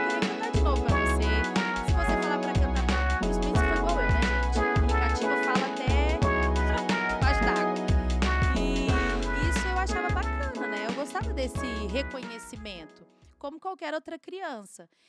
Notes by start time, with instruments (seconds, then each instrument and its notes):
Already playing: grand piano A3 B3 C#4 E4 G#4, muted trumpet B4, string section B4 F#5 G#5 E6
0.10 closed hi-hat
0.22 snare, closed hi-hat
0.43 closed hi-hat
0.54 sub bass C2, grand piano A3 B3 C#4 E4 G#4, kick, closed hi-hat
0.76 closed hi-hat
0.88 sub bass C#2, grand piano F#3 B3 D#4 E4 G#4, string section C#5 F#5 G#5, muted trumpet C#5, kick, closed hi-hat
1.09 closed hi-hat
1.22 muted trumpet B4, closed hi-hat
1.44 closed hi-hat
1.55 muted trumpet A#4, snare, closed hi-hat
1.76 sub bass G#1, closed hi-hat
1.88 sub bass G#1, muted trumpet G#4, kick, closed hi-hat
2.07 grand piano F#3 B3 D#4 E4 G#4, closed hi-hat
2.22 closed hi-hat
2.43 closed hi-hat
2.55 sub bass B1, kick, closed hi-hat
2.76 snare, closed hi-hat
2.89 sub bass C#2, muted trumpet F#4, snare, closed hi-hat
3.10 closed hi-hat
3.20 sub bass F1, grand piano F#3 B3 D#4 E4 G#4, closed hi-hat
3.42 closed hi-hat
3.54 sub bass F#1, grand piano A3 B3 C#4 E4 G#4, muted trumpet F#4, string section B4 F#5 G#5, kick, closed hi-hat
3.76 closed hi-hat
3.89 muted trumpet B4, closed hi-hat
4.09 sub bass B1, kick, closed hi-hat
4.22 snare, closed hi-hat
4.43 closed hi-hat
4.55 grand piano A3 B3 C#4 E4 G#4, muted trumpet G#4, closed hi-hat
4.76 sub bass A1, kick, closed hi-hat
4.88 sub bass C#2, muted trumpet A4, closed hi-hat
5.09 closed hi-hat
5.21 grand piano A3 B3 C#4 E4 G#4, muted trumpet B4, closed hi-hat
5.43 closed hi-hat
5.55 snare, closed hi-hat
5.77 closed hi-hat
5.87 sub bass C2, grand piano A3 B3 C#4 E4 G#4, kick, closed hi-hat
6.09 closed hi-hat
6.21 sub bass C#2, grand piano F#3 B3 D#4 E4 G#4, muted trumpet C#5, string section D#5 F#5 G#5, kick, closed hi-hat
6.43 closed hi-hat
6.54 muted trumpet B4, closed hi-hat
6.78 closed hi-hat
6.88 muted trumpet A#4, snare, closed hi-hat
7.09 sub bass G#1, closed hi-hat
7.22 sub bass G#1, muted trumpet G#4, kick, closed hi-hat
7.41 grand piano F#3 B3 D#4 E4 G#4, closed hi-hat
7.56 closed hi-hat
7.76 closed hi-hat
7.88 sub bass B1, kick, closed hi-hat
8.10 closed hi-hat
8.22 sub bass C#2, muted trumpet F#4, snare, closed hi-hat
8.42 kick, closed hi-hat
8.54 sub bass F1, grand piano F#3 B3 D#4 E4 G#4, closed hi-hat
8.76 closed hi-hat
8.87 sub bass F#1, grand piano A3 B3 C#4 E4 G#4, muted trumpet F#4, kick, closed hi-hat, crash
9.09 closed hi-hat
9.22 muted trumpet B4, closed hi-hat
9.43 sub bass B1, kick, closed hi-hat
9.56 snare, closed hi-hat
9.76 closed hi-hat
9.87 grand piano A3 B3 C#4 E4 G#4, muted trumpet G#4, closed hi-hat
10.09 sub bass A1, kick, closed hi-hat
10.20 sub bass C#2, muted trumpet A4, closed hi-hat
10.43 closed hi-hat
10.54 grand piano A3 B3 C#4 E4 G#4, muted trumpet B4, closed hi-hat
10.77 closed hi-hat
10.89 snare, closed hi-hat
11.10 closed hi-hat
11.21 sub bass C2, grand piano A3 B3 C#4 E4 G#4, kick, closed hi-hat
11.43 closed hi-hat
11.55 sub bass C#2, grand piano F#3 B3 D#4 E4 G#4, muted trumpet C#5, kick, closed hi-hat
11.76 closed hi-hat
11.89 muted trumpet B4, closed hi-hat
12.11 closed hi-hat
12.22 muted trumpet A#4, snare, closed hi-hat
12.43 sub bass G#1, closed hi-hat
12.55 sub bass G#1, muted trumpet G#4, kick, closed hi-hat
12.74 grand piano F#3 B3 D#4 E4 G#4, closed hi-hat
12.89 closed hi-hat
13.10 closed hi-hat
13.22 sub bass B1, kick, closed hi-hat
13.43 snare, closed hi-hat